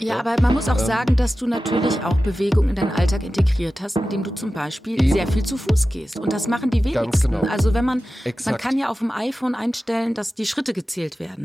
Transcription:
0.09 closed hi-hat soft
0.37 kick loud
0.37 closed hi-hat soft
0.50 snare loud
0.50 closed hi-hat medium
0.67 kick medium
0.67 closed hi-hat medium
1.08 kick loud
1.08 closed hi-hat medium
1.25 closed hi-hat medium
1.53 snare soft
1.53 closed hi-hat medium
1.64 snare soft
1.64 closed hi-hat medium
1.71 snare medium
1.75 snare medium
1.82 snare medium
1.82 closed hi-hat soft
1.84 snare medium
1.90 snare medium
2.10 kick medium
2.10 closed hi-hat medium
2.18 closed hi-hat soft
2.24 closed hi-hat medium
2.28 closed hi-hat soft
2.39 closed hi-hat soft
2.52 kick medium
2.69 closed hi-hat medium
2.81 snare loud
2.81 closed hi-hat medium
2.97 kick medium
2.97 closed hi-hat soft
3.38 kick loud
3.38 closed hi-hat medium
3.55 closed hi-hat medium
3.96 snare loud
3.96 closed hi-hat medium
4.42 closed hi-hat medium
4.54 closed hi-hat medium
4.70 closed hi-hat medium
4.99 kick medium
5.11 snare loud
5.11 closed hi-hat medium
5.28 kick medium
5.28 closed hi-hat medium
5.69 kick loud
5.69 closed hi-hat medium
5.86 closed hi-hat medium
6.15 snare soft
6.15 closed hi-hat soft
6.27 snare loud
6.27 closed hi-hat medium
6.44 closed hi-hat soft
6.72 kick medium
6.72 closed hi-hat medium
6.85 closed hi-hat medium
7.01 closed hi-hat medium
7.13 kick medium
7.30 closed hi-hat medium
7.42 snare loud
7.42 closed hi-hat medium
7.59 kick medium
7.59 closed hi-hat soft
7.61 closed hi-hat soft
7.67 closed hi-hat soft
7.87 closed hi-hat soft

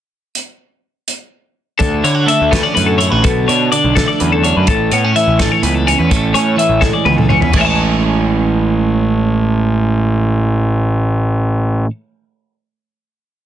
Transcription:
0.35 closed hi-hat soft
1.08 closed hi-hat soft
1.79 2.01 D2 medium
1.79 3.71 D3 medium
1.79 2.03 A4 medium
1.79 kick medium
1.79 closed hi-hat medium
2.04 2.24 D3 medium
2.04 2.15 E4 medium
2.04 2.28 C#5 medium
2.04 closed hi-hat medium
2.15 2.98 F#4 medium
2.26 3.27 A3 medium
2.26 2.52 E5 medium
2.26 closed hi-hat medium
2.41 2.62 D2 medium
2.51 2.63 B3 medium
2.51 2.64 A4 medium
2.51 kick medium
2.51 snare loud
2.51 closed hi-hat medium
2.63 3.23 C#4 soft
2.63 2.74 D5 medium
2.74 3.08 F#2 medium
2.74 3.23 A2 medium
2.74 2.87 B4 medium
2.74 closed hi-hat medium
2.86 2.99 A4 medium
2.98 3.12 E4 medium
2.98 3.10 C#5 medium
2.98 closed hi-hat medium
3.10 3.22 A1 medium
3.10 3.24 F#4 medium
3.10 3.23 B4 medium
3.24 3.45 B1 medium
3.24 3.72 B2 medium
3.24 3.48 A4 medium
3.24 kick loud
3.24 closed hi-hat medium
3.48 3.69 B2 medium
3.48 4.44 D4 medium
3.48 3.71 C#5 medium
3.48 closed hi-hat medium
3.72 4.68 D3 medium
3.72 3.96 D5 medium
3.72 closed hi-hat medium
3.84 4.05 B1 medium
3.96 4.96 A3 medium
3.96 4.08 A4 medium
3.96 kick medium
3.96 snare medium
3.96 closed hi-hat medium
4.08 4.20 D5 medium
4.20 4.52 E2 medium
4.20 4.65 F#2 medium
4.20 4.32 B4 medium
4.20 closed hi-hat medium
4.32 4.44 A4 medium
4.44 4.66 D4 medium
4.44 4.57 C#5 medium
4.44 closed hi-hat medium
4.57 4.66 F#2 medium
4.57 4.68 B4 medium
4.67 4.88 A1 medium
4.67 5.63 A2 medium
4.67 4.92 A4 medium
4.67 kick medium
4.67 closed hi-hat medium
4.91 5.12 A2 medium
4.91 5.05 B3 medium
4.91 5.15 C#5 medium
4.91 closed hi-hat medium
5.05 5.86 C#4 medium
5.16 6.56 E3 medium
5.16 5.39 E5 medium
5.16 closed hi-hat medium
5.27 5.48 A1 medium
5.39 6.80 A3 medium
5.39 5.52 A4 medium
5.39 kick medium
5.39 snare medium
5.39 closed hi-hat medium
5.52 5.63 C#5 medium
5.63 5.94 C#2 medium
5.63 6.11 E2 medium
5.63 5.75 B4 medium
5.63 closed hi-hat medium
5.75 5.87 A4 medium
5.87 6.34 C#4 medium
5.87 5.99 C#5 medium
5.87 closed hi-hat medium
5.99 6.09 E2 medium
5.99 6.10 B4 medium
6.10 6.32 A1 medium
6.10 7.06 A2 medium
6.10 6.34 A4 medium
6.10 kick loud
6.10 closed hi-hat medium
6.34 6.55 A2 medium
6.34 7.28 C#4 medium
6.34 6.58 C#5 medium
6.34 closed hi-hat medium
6.56 7.50 E3 medium
6.56 6.82 E5 medium
6.56 closed hi-hat medium
6.69 6.90 A1 medium
6.81 7.50 G#3 medium
6.81 6.93 A4 medium
6.81 kick medium
6.81 snare medium
6.93 7.06 D5 medium
7.05 7.37 C#2 medium
7.05 7.53 E2 medium
7.05 7.17 B4 medium
7.05 high tom medium
7.17 7.29 A4 medium
7.17 mid tom medium
7.29 7.51 C#4 medium
7.29 7.41 C#5 medium
7.29 mid tom medium
7.40 7.51 E2 medium
7.40 7.53 B4 medium
7.40 floor tom medium
7.53 11.85 A1 medium
7.53 11.88 A2 medium
7.53 11.89 E3 medium
7.53 11.90 G#3 medium
7.53 kick medium
7.53 crash medium
7.57 11.91 C#4 medium
7.57 11.90 C#5 medium
7.61 7.64 E5 medium
7.61 11.90 A5 medium

